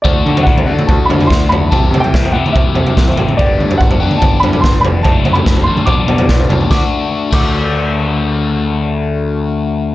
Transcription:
<<
  \new Staff \with { instrumentName = "Upright piano" } { \time 4/4 \key d \mixolydian \tempo 4 = 145 d''4 fis''4 a''8 b''8 c'''8 b''8 | a''8. g''8. fis''8 e''4. r8 | d''4 fis''4 a''8 b''8 c'''8 b''8 | a''8. b''8. c'''8 d'''4. r8 |
d'''16 r4 r16 d'''2~ d'''8~ | d'''1 | }
  \new Staff \with { instrumentName = "Overdriven electric guitar" } { \time 4/4 \key d \mixolydian <a d' fis'>4. <a d' fis'>2~ <a d' fis'>8 | <e c' e' g'>4. <e c' e' g'>2~ <e c' e' g'>8 | <b d' g'>4. <b d' g'>2~ <b d' g'>8 | <fis a d'>4. <fis a d'>8 <fis b d'>4. <fis b d'>8 |
<a d' fis'>8 r4 <a d' fis'>2~ <a d' fis'>8~ | <a d' fis'>1 | }
  \new Staff \with { instrumentName = "Picked electric bass" } { \clef bass \time 4/4 \key d \mixolydian d,8 d8 d,8 d16 r16 d,8 d8 d,8 d,8 | c,8 c8 c,8 c16 r16 c,8 c8 c,8 a,,8 | g,,8 g,8 g,,8 g,16 r16 g,,8 g,8 g,,8 f,,8 | fis,,8 fis,8 fis,,8 fis,16 r16 b,,8 b,8 b,,8 c,8 |
d,8 r4 d,2~ d,8~ | d,1 | }
  \new DrumStaff \with { instrumentName = "Drums" } \drummode { \time 4/4 <bd tomfh>8 toml16 tomfh16 bd16 tomfh8 toml16 <bd tomfh toml>8 tomfh16 tomfh16 <bd sn>8 tomfh8 | <bd tomfh>8 <tomfh toml>16 tomfh16 <bd sn>16 tomfh8 toml16 <bd tomfh>8 tomfh16 tomfh16 <bd sn>16 tomfh16 tomfh16 toml16 | <bd tomfh>8 toml16 tomfh16 bd16 tomfh8 toml16 <bd tomfh toml>8 tomfh16 tomfh16 <bd sn>8 tomfh8 | <bd tomfh>8 <tomfh toml>16 tomfh16 <bd sn>16 tomfh8 toml16 <bd tomfh>8 tomfh16 tomfh16 <bd sn>16 tomfh16 tomfh16 toml16 |
<bd sn>4 r8 <cymc bd>8 r4 r4 | r4 r4 r4 r4 | }
>>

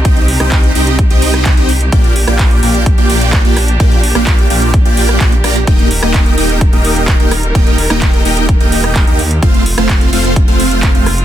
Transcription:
<<
  \new Staff \with { instrumentName = "Supersaw synth" } { \time 4/4 \key bes \major \tempo 4 = 128 <c' ees' g' ees'' g''>8 r16 <c' ees' g' ees'' g''>8. <c' ees' g' ees'' g''>8 r16 <c' ees' g' ees'' g''>4 <c' ees' g' ees'' g''>16 r8 | <bes f' g' d'' g''>8 r16 <bes f' g' d'' g''>8. <bes f' g' d'' g''>8 r16 <bes f' g' d'' g''>4 <bes f' g' d'' g''>16 r8 | <bes f' g' d'' g''>8 r16 <bes f' g' d'' g''>8. <bes f' g' d'' g''>8 r16 <bes f' g' d'' g''>8. <bes f' g' d'' g''>16 r16 <bes f' g' d'' bes''>16 r16 | <bes ees' g' ees'' g''>8 r16 <bes ees' g' ees'' g''>8. <bes ees' g' ees'' g''>8 r16 <bes ees' g' ees'' g''>4 <bes ees' g' ees'' g''>16 r8 |
<bes ees' g' ees'' g''>8 r16 <bes ees' g' ees'' g''>8. <bes ees' g' ees'' g''>8 r16 <bes ees' g' ees'' g''>4 <bes ees' g' ees'' g''>16 r8 | <a c' f' c'' f''>8 r16 <a c' f' c'' f''>8. <a c' f' c'' f''>8 r16 <a c' f' c'' f''>4 <a c' f' c'' f''>16 r8 | }
  \new Staff \with { instrumentName = "String section" } { \time 4/4 \key bes \major << { g'1~ | g'1~ | g'1 | bes'1~ |
bes'1 | f'1 | } \\ { <c c' ees'>1 | <bes d'>1~ | <bes d'>1 | <ees ees'>1~ |
<ees ees'>1 | <a c'>1 | } >> }
  \new Staff \with { instrumentName = "Detuned saw bass" } { \clef bass \time 4/4 \key bes \major c,8. c,8. c,8. c,4 c,8. | bes,,8. bes,,8. bes,,8. bes,,4 bes,,8. | bes,,8. bes,,8. bes,,8. bes,,8. bes,,8 bes,,8 | ees,,8. ees,,8. ees,,8. ees,,4 ees,,8. |
ees,,8. ees,,8. ees,,8. ees,,4 ees,8. | f,,8. f,,8. f,,8. f,,4 f,,8. | }
  \new DrumStaff \with { instrumentName = "Drums" } \drummode { \time 4/4 <hh bd>16 hh16 hho16 <hh ss>16 <hc hh bd>16 hh16 hho16 hh16 <hh bd>16 hh16 hho16 <hh ss>16 <hc hh bd>16 hh16 hho16 hh16 | <hh bd>16 hh16 hho16 <hh ss>16 <hc hh bd>16 hh16 hho16 hh16 <hh bd>16 hh16 hho16 hh16 <hc hh bd>16 hh16 <hho ss>16 hh16 | <hh bd>16 hh16 hho16 <hh ss>16 <hc hh bd>16 hh16 hho16 hh16 <hh bd>16 hh16 hho16 <hh ss>16 <hc hh bd>16 hh16 <hho ss>16 hh16 | <hh bd>16 hh16 hho16 ss16 <hc hh bd>16 hh16 hho16 hh16 <hh bd>16 hh16 hho16 hh16 <hc hh bd>16 hh16 <hho ss>16 hh16 |
<hh bd>16 hh16 hho16 <hh ss>16 <hc hh bd>16 hh16 hho16 hh16 <hh bd>16 hh16 hho16 <hh ss>16 <hc hh bd>16 hh16 hho16 hh16 | <hh bd>16 hh16 hho16 <hh ss>16 <hc hh bd>16 hh16 hho16 hh16 <hh bd>16 hh16 hho16 hh16 <hc hh bd>16 hh16 <hho ss>16 hh16 | }
>>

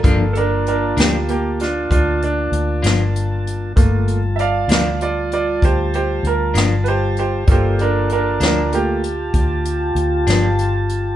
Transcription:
<<
  \new Staff \with { instrumentName = "Upright piano" } { \time 12/8 \key g \minor \tempo 4. = 65 << { r8 <d' a' bes'>8 <d' bes'>8 <bes g'>8 <bes g'>8 <d' f'>8 <d' f'>8 d'2~ d'8~ | d'8 r8 <d'' e'' f''>8 <d'' f''>8 <f' d''>8 <f' d''>8 <g' c''>8 <g' c''>8 bes'8 r8 <g' b' c''>8 <g' c''>8 | <g' c''>8 <d' bes'>8 <d' bes'>8 <d' bes'>8 g'2 r2 | } \\ { <bes f' a'>4. r1 r8 | <a bes f'>8 r1 r4. | <bes f' a'>4. r8 <a bes f'>8 r2. r8 | } >> }
  \new Staff \with { instrumentName = "Tonewheel organ" } { \time 12/8 \key g \minor <bes f' a''>1. | <g f' a''>1. | <f' g' d''>8 <f' g' a''>1~ <f' g' a''>4. | }
  \new Staff \with { instrumentName = "Clean electric guitar" } { \clef bass \time 12/8 \key g \minor <g, f bes d'>8 r4 <g, f bes d'>8 r2 r8 <g, f bes d'>8 r4 | r4. <g, f bes d'>8 r2 r8 <g, f bes d'>8 r4 | r4. <g, f bes d'>8 r2 r8 <g, f bes d'>8 r4 | }
  \new Staff \with { instrumentName = "Fingered electric bass" } { \clef bass \time 12/8 \key g \minor g,,4. d,4. d,4 d,8 g,,4. | g,,4. d,4. d,4 d,8 g,,4. | g,,4. d,4. d,4 d,8 g,,4. | }
  \new DrumStaff \with { instrumentName = "Drums" } \drummode { \time 12/8 <hh bd>8 hh8 hh8 <hh sn>8 hh8 <hh sn>8 <hh bd>8 hh8 hh8 <hh sn>8 hh8 hh8 | <hh bd>8 hh8 hh8 <hh sn>8 hh8 hh8 <hh bd>8 hh8 hh8 <hh sn>8 hh8 hh8 | <hh bd>8 hh8 hh8 <hh sn>8 hh8 hh8 <hh bd>8 hh8 hh8 <hh sn>8 hh8 hh8 | }
>>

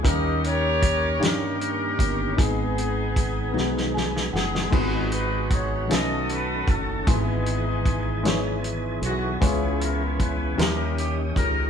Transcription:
<<
  \new Staff \with { instrumentName = "Horn section" } { \time 6/8 \key gis \minor \tempo 4. = 51 << { dis''8 cis''4 ais'4. | gis'2 r8 gis'8 | b'8 b'8 cis''8 dis''8 b'8 a'8 | gis'2 r8 fis'8 |
gis'8 ais'8 b'8 ais'8 g'8 ais'8 | } \\ { <g' ais'>8 <g' ais'>4 <cis' g'>4. | <b dis'>2 r4 | <dis' fis'>4. <fis' a'>4. | <b dis'>2 r4 |
<b e'>4. <cis' g'>4. | } >> }
  \new Staff \with { instrumentName = "Grand piano" } { \time 6/8 \key gis \minor <g ais cis' dis' ais'>4~ <g ais cis' dis' ais'>16 r16 <g ais cis' dis' cis''>4~ <g ais cis' dis' cis''>16 r16 | <b dis' gis'>4~ <b dis' gis'>16 r16 <b dis' fis'>4~ <b dis' fis'>16 r16 | <gis b dis' fis' b'>4~ <gis b dis' fis' b'>16 r16 <a cis' dis' b' gis''>4~ <a cis' dis' b' gis''>16 r16 | <e gis b dis' b'>4~ <e gis b dis' b'>16 r16 <e gis b dis' cis''>4~ <e gis b dis' cis''>16 r16 |
<gis b cis' e' cis''>4~ <gis b cis' e' cis''>16 r16 <g cis' dis' e' ais'>4~ <g cis' dis' e' ais'>16 r16 | }
  \new Staff \with { instrumentName = "Grand piano" } { \clef bass \time 6/8 \key gis \minor dis4. r4. | gis,4. r8 gis''8 fis''8 | gis,4. b,4. | gis,4. r4. |
cis4. dis4. | }
  \new Staff \with { instrumentName = "Tonewheel organ" } { \time 6/8 \key gis \minor <dis ais cis' g'>2. | <dis gis b fis' gis'>2. | <dis gis b e' fis'>4. <dis a cis' a'>4. | <e b dis' fis' gis'>2. |
<e b cis' g' gis'>4. <dis cis' g' dis''>4. | }
  \new Staff \with { instrumentName = "Fingered electric bass" } { \clef bass \time 6/8 \key gis \minor dis,4. g,4 g,,8 | gis,,4. b,,4 fis,,8 | gis,,4. b,,4 fis,,8 | gis,,2~ gis,,8 b,,8 |
cis,4. dis,4 cis,8 | }
  \new DrumStaff \with { instrumentName = "Drums" } \drummode { \time 6/8 <hh bd>8 hh8 <hh bd>8 <hh sn>8 hh8 <hh bd>8 | <hh bd>8 hh8 <hh bd>8 sn16 sn16 sn16 sn16 sn16 sn16 | <cymc bd>8 hh8 <hh bd>8 <hh sn>8 hh8 <hh bd>8 | <hh bd>8 hh8 <hh bd>8 <hh sn>8 hh8 hh8 |
<hh bd>8 hh8 <hh bd>8 <hh sn>8 hh8 <hh bd>8 | }
>>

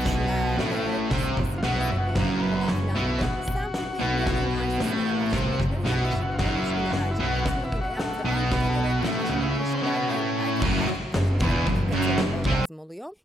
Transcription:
<<
  \new Staff \with { instrumentName = "Transistor combo organ" } { \time 4/4 \key fis \minor \tempo 4 = 114 r2. \tuplet 3/2 { <eis' fis'>8 e'8 fis'8 } | r8 <ais b>8 cis'8 e'8 fis'2 | r2. \tuplet 3/2 { <eis' fis'>8 e'8 fis'8 } | \tuplet 3/2 { <eis' fis'>8 e'8 fis'8 <eis' fis'>8 e'8 fis'8 <eis' fis'>8 e'8 fis'8 } <a fis'>8 r8 |
\tuplet 3/2 { b'8 a'8 fis'8 e'8 fis'8 e'8 cis'8 <bis cis'>4~ } <bis cis'>4 | r1 | }
  \new Staff \with { instrumentName = "Distorted electric guitar" } { \clef bass \time 4/4 \key fis \minor <b, b>4 <a, a>4 <bis, bis>8 fis,8 <b, b>8 fis,8 | <fis, fis>4 fis,8 <b, b>8 r4. <b, b>8~ | <b, b>4 <a, a>4 <bis, bis>8 fis,8 <b, b>8 fis,8 | <fis, fis>4 fis,8 <b, b>8 r4. <b, b>8~ |
<b, b>4 <a, a>8 <cis cis'>4 <b, b>8 <a, a>4 | <fis, fis>8 r8 fis,8 <e, e>8 fis,8 <fis, fis>8 fis,8 <bis, bis>8 | }
  \new Staff \with { instrumentName = "Picked electric bass" } { \clef bass \time 4/4 \key fis \minor b,,4 a,,4 bis,,8 fis,,8 b,,8 fis,,8 | fis,,4 fis,,8 b,,8 r4. b,,8~ | b,,4 a,,4 bis,,8 fis,,8 b,,8 fis,,8 | fis,,4 fis,,8 b,,8 r4. b,,8~ |
b,,4 a,,8 cis,8 r2 | fis,,8 r8 fis,,8 e,,8 fis,,8 fis,,8 fis,,8 bis,,8 | }
  \new DrumStaff \with { instrumentName = "Drums" } \drummode { \time 4/4 <hho bd sn>4 <hho sn>4 <hho bd sn>8 bd8 <hho sn>4 | <hho bd sn>4 <hho sn>4 <hho bd sn>8 bd8 <hho sn>4 | <hho bd sn>4 <hho sn>4 <hho bd sn>8 bd8 <hho sn>4 | <hho bd sn>4 <hho sn>4 <hho bd sn>8 bd8 <hho sn>4 |
<hho bd sn>4 <hho sn>4 r4 r4 | <cymc bd>8 cymr8 <cymr sn>8 <bd cymr>8 <bd cymr>8 cymr8 <cymr sn>8 <bd cymr>8 | }
>>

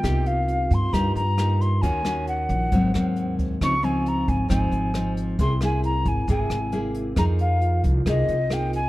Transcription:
<<
  \new Staff \with { instrumentName = "Flute" } { \time 4/4 \key c \phrygian \tempo 4 = 135 g''8 f''4 c'''8 bes''8 bes''4 c'''8 | aes''4 ges''2~ ges''8 r8 | des'''8 aes''8 bes''8 aes''8 aes''4. r8 | c'''8 gis''8 bes''8 gis''8 gis''4. r8 |
bes''8 f''4 r8 ees''4 g''8 aes''8 | }
  \new Staff \with { instrumentName = "Vibraphone" } { \time 4/4 \key c \phrygian f'8 r2. r8 | r1 | r1 | e'2.~ e'8 r8 |
r4 f'2. | }
  \new Staff \with { instrumentName = "Nylon-string guitar" } { \time 4/4 \key c \phrygian << { <bes ees' g'>2 <bes ees' g'>8 r8 <bes ees' g'>4 | <bes des' ges'>8 <bes des' ges'>4. <ges bes c'>8 <ges bes c'>4. | <f c' ees'>8 <f c' ees'>4. <f c' ees'>4 <f c' ees'>4 | <bes e' gis'>8 <bes e' gis'>4. <bes e' gis'>8 r8 <bes e' gis'>4 |
<bes ees' aes'>2 <bes ees' aes'>8 r8 <bes ees' aes'>8 r8 | } \\ { c2 g,2 | ees2 aes,2 | des2 aes,2 | c2 c2 |
f2 c2 | } >> }
  \new Staff \with { instrumentName = "Upright bass" } { \clef bass \time 4/4 \key c \phrygian c,4. g,8 g,8 g,4. | ees,4. bes,,8 aes,,8 ees,4. | des,4. aes,,8 aes,,8 aes,,4. | c,4. gis,,8 gis,,8 gis,,4. |
f,4. c,8 c,8 c,4. | }
  \new DrumStaff \with { instrumentName = "Drums" } \drummode { \time 4/4 <hh bd ss>8 hh8 hh8 <hh bd>8 <hh bd ss>8 hh8 <hh ss>8 hh8 | <hh bd>8 <hh ss>8 hh8 hh8 <hh bd>8 <hh ss>8 hh8 <hh bd>8 | <hh bd ss>8 hh8 hh8 <hh bd>8 <hh bd ss>8 hh8 <hh ss>8 hh8 | <hh bd>8 <hh ss>8 hh8 <hh bd>8 <hh bd>8 <hh ss>8 hh8 hh8 |
<hh bd ss>8 hh8 hh8 <hh bd>8 <hh bd ss>8 hh8 <hh ss>8 hh8 | }
>>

